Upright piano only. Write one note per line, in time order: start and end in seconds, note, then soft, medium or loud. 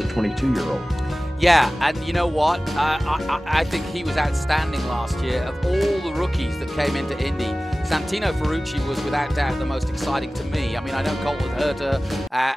0.04 0.22 F#3 medium
0.04 0.22 D#4 medium
0.04 0.23 B4 medium
0.37 0.48 F#3 medium
0.37 0.48 D#4 medium
0.37 0.48 A#4 medium
0.56 0.74 F#3 medium
0.56 0.75 D#4 medium
0.56 0.75 B4 medium
0.89 1.00 F#3 medium
0.89 1.01 D#4 medium
0.89 1.01 B4 medium
1.09 1.27 F#3 medium
1.09 1.27 D#4 medium
1.09 1.27 B4 medium
1.42 1.53 F#3 medium
1.42 1.53 D#4 medium
1.42 1.53 B4 medium
1.60 1.79 F#3 medium
1.60 1.80 D#4 medium
1.60 1.80 B4 medium
1.94 2.05 F#3 medium
1.94 2.05 D#4 medium
1.94 2.06 B4 medium
2.14 2.32 F#3 medium
2.14 2.32 C#4 medium
2.14 2.32 A#4 loud
2.47 2.58 F#3 medium
2.47 2.58 C#4 medium
2.47 2.58 A#4 medium
2.66 2.85 F#3 medium
2.66 2.85 C#4 medium
2.66 2.85 A#4 medium
3.00 3.10 F#3 medium
3.00 3.11 C#4 medium
3.00 3.11 A#4 medium
3.19 3.37 F#3 loud
3.19 3.37 C#4 loud
3.19 3.38 A#4 loud
3.53 3.63 F#3 medium
3.53 3.63 C#4 medium
3.53 3.63 A#4 loud
3.72 3.90 F#3 medium
3.72 3.90 C#4 medium
3.72 3.90 A#4 loud
4.06 4.16 F#3 medium
4.06 4.16 C#4 medium
4.06 4.16 A#4 medium
4.25 4.43 F3 medium
4.25 4.43 C#4 medium
4.25 4.43 G#4 loud
4.58 4.68 F3 medium
4.58 4.68 C#4 medium
4.58 4.69 G#4 medium
4.77 4.95 F3 medium
4.77 4.95 C#4 medium
4.77 4.95 G#4 medium
5.10 5.21 F3 medium
5.10 5.21 C#4 medium
5.10 5.21 F4 medium
5.30 5.48 F3 medium
5.30 5.48 C#4 medium
5.30 5.48 G#4 loud
5.62 5.73 F3 medium
5.62 5.73 C#4 medium
5.62 5.73 G#4 medium
5.82 6.00 F3 medium
5.82 6.00 C#4 medium
5.82 6.00 G#4 medium
6.15 6.26 F3 medium
6.15 6.26 C#4 medium
6.15 6.26 G#4 medium
6.34 6.52 F#3 medium
6.34 6.52 D#4 medium
6.34 6.53 A#4 loud
6.66 6.78 F#3 medium
6.66 6.78 D#4 medium
6.66 6.78 A#4 medium
6.87 7.05 F#3 medium
6.87 7.05 D#4 medium
6.87 7.05 A#4 medium
7.20 7.30 F#3 medium
7.20 7.31 D#4 medium
7.20 7.31 A#4 medium
7.39 7.57 F#3 medium
7.39 7.57 D#4 medium
7.39 7.57 A#4 medium
7.72 7.83 F#3 medium
7.72 7.83 D#4 medium
7.72 7.83 G#4 medium
7.91 8.10 F#3 medium
7.91 8.10 D#4 medium
7.91 8.10 A#4 medium
8.25 8.36 F#3 medium
8.25 8.36 D#4 medium
8.25 8.36 A#4 medium
8.45 8.63 F#3 medium
8.45 8.63 D#4 medium
8.45 8.63 B4 loud
8.78 8.88 F#3 medium
8.78 8.88 D#4 medium
8.78 8.89 B4 medium
8.97 9.15 F#3 medium
8.97 9.16 D#4 medium
8.97 9.15 B4 medium
9.29 9.40 F#3 medium
9.29 9.40 D#4 medium
9.29 9.41 B4 medium
9.48 9.67 F#3 medium
9.48 9.67 D#4 medium
9.48 9.67 B4 loud
9.82 9.93 F#3 medium
9.82 9.93 D#4 medium
9.82 9.93 B4 medium
10.01 10.19 F#3 medium
10.01 10.19 D#4 medium
10.01 10.20 B4 medium
10.33 10.45 F#3 medium
10.33 10.45 D#4 medium
10.33 10.45 B4 medium
10.53 10.72 F#3 medium
10.53 10.71 C#4 medium
10.53 10.72 A#4 loud
10.86 10.98 F#3 medium
10.86 10.98 C#4 medium
10.86 10.98 A#4 medium
11.06 11.24 F#3 medium
11.06 11.24 C#4 medium
11.06 11.25 F4 medium
11.39 11.50 F#3 medium
11.39 11.50 C#4 medium
11.39 11.51 A#4 medium
11.58 11.77 F#3 loud
11.58 11.77 C#4 medium
11.58 11.77 A#4 loud
11.92 12.03 F#3 medium
11.92 12.03 C#4 medium
11.92 12.03 A#4 loud
12.10 12.27 F#3 medium
12.10 12.27 C#4 medium
12.10 12.27 A#4 loud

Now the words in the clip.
a 22 year old yeah, and you know what? Uh, I I think he was outstanding last year. Of all the rookies that came into Indy, Santino Ferrucci was without doubt the most exciting to me. I mean, I know Colton Herta uh,